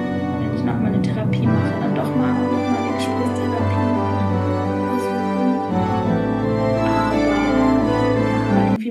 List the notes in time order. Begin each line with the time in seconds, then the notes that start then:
Already playing: F#1 F#2 F#3 B3 D4 F#4 B4 D5 F#5
0.02 B2
0.09 B2
0.15 B2 D4 B4
0.26 B2
0.33 B2 D4 D5
0.41 B2
0.49 B2 B4 D6
0.55 B2
0.63 B2
0.70 B2 B3
0.78 B2
0.86 B2 D4 B4
0.94 B2
1.01 B2
1.09 B2 D4
1.17 B2
1.25 B2 F#3 B4
1.32 B2
1.43 G2 E3 B3 D4 E4 G4 E5 B5
1.63 D4
1.79 D3 B3 D4 F#4 D5
2.00 D4
2.16 B3 D4 B4 D5 B5
2.36 D4
2.53 D4 E4 B4 D5 G5 D6
2.72 G4
2.88 C3 C4 B4 C5 E5 C6
3.07 A4
3.24 B3 D4 B4 D5 B5
3.42 G4
3.59 G2 A3 D4 A4 C5 A5
3.77 D4
3.94 G3 B3 G4 B4 G5
4.13 D4
4.29 F#3 D4 F#4 A4 B4 F#5
4.46 D4
4.64 G3 D4 G4 B4 G5
4.82 G4
5.00 G4 B4
5.18 A4
5.36 D4 B4
5.53 G4
5.69 A1 A2 F#3 A3 C4 F#4 A4 F#5 A5
5.88 C4
6.05 E3 A3 E4 G4 E5
6.25 C4
6.41 C3 C4 A4 C5 E5 C6
6.60 C4
6.76 E4 A4 E5 A5 E6
6.96 E4
7.11 D4 E4 A4 D5 F#5 D6
7.30 G4
7.46 C4 A4 C5 E5 C6
7.65 E4
7.81 A2 E3 B3 B4 D5 B5
7.98 C4
8.15 A3 A4 C5 A5
8.34 C4
8.50 G3 C4 G4 A4 B4 G5
8.68 C4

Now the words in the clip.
wenn ich nochmal eine Therapie mache, dann doch mal auch nochmal eine Gesprächstherapie Mhm. versuchen. Aber ja, irgendwie